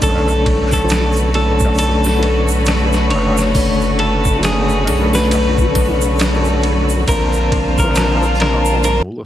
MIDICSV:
0, 0, Header, 1, 6, 480
1, 0, Start_track
1, 0, Tempo, 882353
1, 11, Time_signature, 4, 2, 24, 8
1, 4911, End_track
2, 0, Start_track
2, 0, Title_t, "Clean electric guitar"
2, 0, Program_c, 0, 27
2, 18, Note_on_c, 0, 69, 86
2, 355, Note_off_c, 0, 69, 0
2, 399, Note_on_c, 0, 69, 80
2, 704, Note_off_c, 0, 69, 0
2, 735, Note_on_c, 0, 69, 81
2, 954, Note_off_c, 0, 69, 0
2, 972, Note_on_c, 0, 69, 93
2, 1312, Note_off_c, 0, 69, 0
2, 1692, Note_on_c, 0, 73, 85
2, 2133, Note_off_c, 0, 73, 0
2, 2174, Note_on_c, 0, 69, 88
2, 2393, Note_off_c, 0, 69, 0
2, 2418, Note_on_c, 0, 68, 89
2, 2755, Note_off_c, 0, 68, 0
2, 2801, Note_on_c, 0, 71, 91
2, 3777, Note_off_c, 0, 71, 0
2, 3856, Note_on_c, 0, 70, 92
2, 4194, Note_off_c, 0, 70, 0
2, 4241, Note_on_c, 0, 70, 94
2, 4546, Note_off_c, 0, 70, 0
2, 4577, Note_on_c, 0, 70, 86
2, 4795, Note_off_c, 0, 70, 0
2, 4814, Note_on_c, 0, 70, 92
2, 4911, Note_off_c, 0, 70, 0
2, 4911, End_track
3, 0, Start_track
3, 0, Title_t, "String section"
3, 0, Program_c, 1, 48
3, 9, Note_on_c, 1, 57, 81
3, 9, Note_on_c, 1, 66, 70
3, 9, Note_on_c, 1, 71, 70
3, 3828, Note_off_c, 1, 57, 0
3, 3828, Note_off_c, 1, 66, 0
3, 3828, Note_off_c, 1, 71, 0
3, 3854, Note_on_c, 1, 81, 74
3, 3858, Note_on_c, 1, 65, 77
3, 4911, Note_off_c, 1, 65, 0
3, 4911, Note_off_c, 1, 81, 0
3, 4911, End_track
4, 0, Start_track
4, 0, Title_t, "Tonewheel organ"
4, 0, Program_c, 2, 16
4, 2, Note_on_c, 2, 50, 75
4, 8, Note_on_c, 2, 57, 68
4, 14, Note_on_c, 2, 61, 81
4, 703, Note_off_c, 2, 50, 0
4, 706, Note_off_c, 2, 57, 0
4, 709, Note_off_c, 2, 61, 0
4, 725, Note_on_c, 2, 50, 77
4, 732, Note_on_c, 2, 57, 74
4, 740, Note_on_c, 2, 61, 83
4, 1905, Note_off_c, 2, 50, 0
4, 1908, Note_off_c, 2, 57, 0
4, 1912, Note_off_c, 2, 61, 0
4, 1925, Note_on_c, 2, 50, 76
4, 1930, Note_on_c, 2, 57, 69
4, 1938, Note_on_c, 2, 61, 87
4, 2625, Note_off_c, 2, 50, 0
4, 2627, Note_off_c, 2, 57, 0
4, 2631, Note_off_c, 2, 61, 0
4, 2645, Note_on_c, 2, 50, 84
4, 2650, Note_on_c, 2, 57, 79
4, 2656, Note_on_c, 2, 61, 89
4, 3825, Note_off_c, 2, 50, 0
4, 3827, Note_off_c, 2, 57, 0
4, 3830, Note_off_c, 2, 61, 0
4, 3846, Note_on_c, 2, 50, 79
4, 3851, Note_on_c, 2, 58, 71
4, 3859, Note_on_c, 2, 60, 85
4, 4545, Note_off_c, 2, 50, 0
4, 4548, Note_off_c, 2, 58, 0
4, 4552, Note_off_c, 2, 60, 0
4, 4565, Note_on_c, 2, 50, 81
4, 4571, Note_on_c, 2, 58, 75
4, 4578, Note_on_c, 2, 60, 88
4, 4911, Note_off_c, 2, 50, 0
4, 4911, Note_off_c, 2, 58, 0
4, 4911, Note_off_c, 2, 60, 0
4, 4911, End_track
5, 0, Start_track
5, 0, Title_t, "Analog synth bass"
5, 0, Program_c, 3, 38
5, 11, Note_on_c, 3, 35, 95
5, 1694, Note_on_c, 3, 30, 81
5, 1702, Note_off_c, 3, 35, 0
5, 2654, Note_on_c, 3, 35, 82
5, 2663, Note_off_c, 3, 30, 0
5, 3834, Note_off_c, 3, 35, 0
5, 3851, Note_on_c, 3, 34, 85
5, 4911, Note_off_c, 3, 34, 0
5, 4911, End_track
6, 0, Start_track
6, 0, Title_t, "Drums"
6, 9, Note_on_c, 9, 36, 98
6, 10, Note_on_c, 9, 82, 67
6, 11, Note_on_c, 9, 51, 84
6, 64, Note_off_c, 9, 36, 0
6, 65, Note_off_c, 9, 51, 0
6, 65, Note_off_c, 9, 82, 0
6, 154, Note_on_c, 9, 82, 36
6, 208, Note_off_c, 9, 82, 0
6, 250, Note_on_c, 9, 36, 99
6, 251, Note_on_c, 9, 51, 68
6, 304, Note_off_c, 9, 36, 0
6, 306, Note_off_c, 9, 51, 0
6, 390, Note_on_c, 9, 82, 70
6, 393, Note_on_c, 9, 36, 91
6, 445, Note_off_c, 9, 82, 0
6, 447, Note_off_c, 9, 36, 0
6, 483, Note_on_c, 9, 82, 65
6, 490, Note_on_c, 9, 51, 78
6, 499, Note_on_c, 9, 38, 100
6, 538, Note_off_c, 9, 82, 0
6, 544, Note_off_c, 9, 51, 0
6, 553, Note_off_c, 9, 38, 0
6, 633, Note_on_c, 9, 82, 40
6, 687, Note_off_c, 9, 82, 0
6, 730, Note_on_c, 9, 51, 60
6, 785, Note_off_c, 9, 51, 0
6, 868, Note_on_c, 9, 82, 75
6, 873, Note_on_c, 9, 36, 91
6, 922, Note_off_c, 9, 82, 0
6, 927, Note_off_c, 9, 36, 0
6, 968, Note_on_c, 9, 82, 54
6, 971, Note_on_c, 9, 51, 78
6, 1022, Note_off_c, 9, 82, 0
6, 1026, Note_off_c, 9, 51, 0
6, 1108, Note_on_c, 9, 82, 38
6, 1112, Note_on_c, 9, 81, 61
6, 1123, Note_on_c, 9, 38, 39
6, 1163, Note_off_c, 9, 82, 0
6, 1166, Note_off_c, 9, 81, 0
6, 1177, Note_off_c, 9, 38, 0
6, 1211, Note_on_c, 9, 51, 59
6, 1266, Note_off_c, 9, 51, 0
6, 1350, Note_on_c, 9, 82, 80
6, 1405, Note_off_c, 9, 82, 0
6, 1444, Note_on_c, 9, 82, 58
6, 1450, Note_on_c, 9, 51, 83
6, 1459, Note_on_c, 9, 38, 102
6, 1499, Note_off_c, 9, 82, 0
6, 1504, Note_off_c, 9, 51, 0
6, 1513, Note_off_c, 9, 38, 0
6, 1591, Note_on_c, 9, 82, 37
6, 1601, Note_on_c, 9, 38, 44
6, 1646, Note_off_c, 9, 82, 0
6, 1655, Note_off_c, 9, 38, 0
6, 1689, Note_on_c, 9, 51, 65
6, 1743, Note_off_c, 9, 51, 0
6, 1835, Note_on_c, 9, 82, 71
6, 1843, Note_on_c, 9, 38, 47
6, 1890, Note_off_c, 9, 82, 0
6, 1897, Note_off_c, 9, 38, 0
6, 1930, Note_on_c, 9, 36, 109
6, 1930, Note_on_c, 9, 46, 79
6, 1930, Note_on_c, 9, 82, 55
6, 1984, Note_off_c, 9, 82, 0
6, 1985, Note_off_c, 9, 36, 0
6, 1985, Note_off_c, 9, 46, 0
6, 2074, Note_on_c, 9, 82, 37
6, 2128, Note_off_c, 9, 82, 0
6, 2170, Note_on_c, 9, 51, 63
6, 2225, Note_off_c, 9, 51, 0
6, 2310, Note_on_c, 9, 82, 65
6, 2313, Note_on_c, 9, 36, 91
6, 2365, Note_off_c, 9, 82, 0
6, 2368, Note_off_c, 9, 36, 0
6, 2410, Note_on_c, 9, 51, 77
6, 2413, Note_on_c, 9, 82, 55
6, 2418, Note_on_c, 9, 38, 98
6, 2464, Note_off_c, 9, 51, 0
6, 2467, Note_off_c, 9, 82, 0
6, 2473, Note_off_c, 9, 38, 0
6, 2552, Note_on_c, 9, 82, 34
6, 2607, Note_off_c, 9, 82, 0
6, 2651, Note_on_c, 9, 51, 63
6, 2652, Note_on_c, 9, 81, 56
6, 2706, Note_off_c, 9, 51, 0
6, 2707, Note_off_c, 9, 81, 0
6, 2792, Note_on_c, 9, 81, 53
6, 2797, Note_on_c, 9, 82, 76
6, 2802, Note_on_c, 9, 38, 59
6, 2847, Note_off_c, 9, 81, 0
6, 2851, Note_off_c, 9, 82, 0
6, 2857, Note_off_c, 9, 38, 0
6, 2890, Note_on_c, 9, 51, 87
6, 2893, Note_on_c, 9, 82, 64
6, 2945, Note_off_c, 9, 51, 0
6, 2947, Note_off_c, 9, 82, 0
6, 3034, Note_on_c, 9, 36, 98
6, 3034, Note_on_c, 9, 82, 39
6, 3088, Note_off_c, 9, 36, 0
6, 3089, Note_off_c, 9, 82, 0
6, 3129, Note_on_c, 9, 51, 63
6, 3130, Note_on_c, 9, 36, 90
6, 3130, Note_on_c, 9, 81, 69
6, 3183, Note_off_c, 9, 51, 0
6, 3184, Note_off_c, 9, 81, 0
6, 3185, Note_off_c, 9, 36, 0
6, 3271, Note_on_c, 9, 82, 72
6, 3326, Note_off_c, 9, 82, 0
6, 3366, Note_on_c, 9, 82, 59
6, 3370, Note_on_c, 9, 51, 83
6, 3379, Note_on_c, 9, 38, 107
6, 3421, Note_off_c, 9, 82, 0
6, 3425, Note_off_c, 9, 51, 0
6, 3433, Note_off_c, 9, 38, 0
6, 3506, Note_on_c, 9, 82, 42
6, 3561, Note_off_c, 9, 82, 0
6, 3609, Note_on_c, 9, 51, 64
6, 3663, Note_off_c, 9, 51, 0
6, 3751, Note_on_c, 9, 82, 72
6, 3805, Note_off_c, 9, 82, 0
6, 3849, Note_on_c, 9, 51, 82
6, 3850, Note_on_c, 9, 36, 111
6, 3852, Note_on_c, 9, 82, 58
6, 3904, Note_off_c, 9, 51, 0
6, 3905, Note_off_c, 9, 36, 0
6, 3906, Note_off_c, 9, 82, 0
6, 3987, Note_on_c, 9, 82, 36
6, 4042, Note_off_c, 9, 82, 0
6, 4090, Note_on_c, 9, 36, 92
6, 4091, Note_on_c, 9, 51, 66
6, 4145, Note_off_c, 9, 36, 0
6, 4145, Note_off_c, 9, 51, 0
6, 4232, Note_on_c, 9, 82, 66
6, 4233, Note_on_c, 9, 36, 97
6, 4287, Note_off_c, 9, 36, 0
6, 4287, Note_off_c, 9, 82, 0
6, 4326, Note_on_c, 9, 82, 61
6, 4328, Note_on_c, 9, 51, 78
6, 4337, Note_on_c, 9, 38, 99
6, 4380, Note_off_c, 9, 82, 0
6, 4383, Note_off_c, 9, 51, 0
6, 4392, Note_off_c, 9, 38, 0
6, 4475, Note_on_c, 9, 82, 34
6, 4529, Note_off_c, 9, 82, 0
6, 4570, Note_on_c, 9, 51, 69
6, 4579, Note_on_c, 9, 38, 89
6, 4624, Note_off_c, 9, 51, 0
6, 4633, Note_off_c, 9, 38, 0
6, 4708, Note_on_c, 9, 82, 76
6, 4762, Note_off_c, 9, 82, 0
6, 4806, Note_on_c, 9, 82, 56
6, 4810, Note_on_c, 9, 51, 58
6, 4861, Note_off_c, 9, 82, 0
6, 4864, Note_off_c, 9, 51, 0
6, 4911, End_track
0, 0, End_of_file